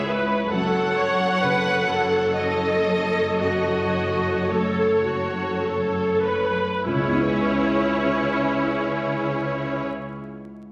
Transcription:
Already playing: C#2 G#3 E4 C#5
0.08 B4
0.51 F#1 F#2 A4 C#5 F#5
0.96 C#5
1.42 C#3 B4
1.89 A4
2.38 A4 D#5
3.40 F#2 F#4 D#5
4.49 A3 A4 C#5
5.04 F#4
5.62 A4
6.23 B4
6.85 C#2 C#3 C#4 E4 G#4 B4 C#5
6.93 C#3
7.00 G#3
7.07 B3
7.14 E4
7.21 B4

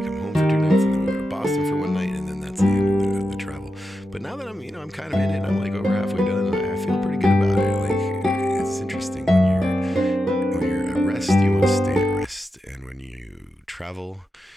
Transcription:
Already playing: G3 A#3 D5
0.35 D#3 G4
0.70 G3 C4 A#4
1.08 C5
1.44 D3 A4
1.84 F#3 A3
2.58 G2 G3 A#3
2.62 G4
5.13 G2 E5
5.48 G3 D5
5.85 G3 B3 C5
6.18 G3 B3 B4
6.53 G3 A4
6.88 G3 B3
7.24 G2 G4
7.57 A3 C5
7.90 A3 C4 A4
8.24 A3 C4 G4
8.59 A3
8.93 A3 C4
9.28 F#2 E5
9.62 C4 D5
9.96 C4 D4 C5
10.27 C4 D4 B4
10.61 C4 A4
10.95 C4 D4
11.29 G2 G4
11.62 B3 C5
11.95 B3 D4 A4

